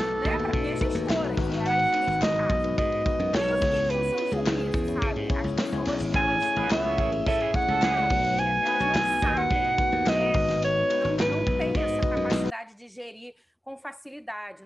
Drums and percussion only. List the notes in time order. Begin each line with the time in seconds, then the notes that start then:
0.11 ride
0.25 kick, ride
0.39 ride
0.53 kick, ride
0.81 kick, ride
0.95 ride
1.09 snare, clap, ride
1.24 ride
1.37 kick, snare, crash
1.52 snare, ride
1.66 hi-hat pedal, ride
1.79 ride
1.93 clap, ride
2.08 ride
2.22 snare, clap, ride
2.36 ride
2.50 kick, ride
2.64 ride
2.78 kick, ride
2.92 ride
3.06 kick, ride
3.20 ride
3.34 snare, clap, ride
3.48 ride
3.62 kick, snare, open hi-hat, ride
3.76 ride
3.90 hi-hat pedal, ride
4.18 clap, ride
4.32 ride
4.46 snare, clap, ride
4.60 ride
4.74 kick, ride
4.88 ride
5.02 kick, ride
5.16 ride
5.30 kick, ride
5.44 ride
5.58 snare, clap, ride
5.73 ride
5.86 snare, open hi-hat, ride
6.00 ride
6.14 kick, hi-hat pedal, ride
6.42 clap, ride
6.56 ride
6.70 snare, clap, ride
6.84 ride
6.98 kick, ride
7.12 ride
7.26 kick, ride
7.40 ride
7.54 kick, ride
7.68 ride
7.82 snare, clap, ride
7.97 ride
8.10 kick, open hi-hat, ride
8.24 ride
8.38 hi-hat pedal, ride
8.66 clap, ride
8.80 ride
8.94 snare, clap, ride
9.22 kick, ride
9.37 ride
9.50 kick, ride
9.64 ride
9.78 kick, ride
9.92 ride
10.06 snare, clap, ride
10.21 ride
10.34 kick, open hi-hat, ride
10.48 snare, ride
10.62 hi-hat pedal, ride
10.90 clap, ride
11.05 ride
11.19 snare, clap, ride
11.33 ride
11.47 kick, ride
11.61 ride
11.75 kick, ride
11.89 ride
12.03 kick, ride
12.17 ride
12.31 snare, clap, ride
12.46 snare, ride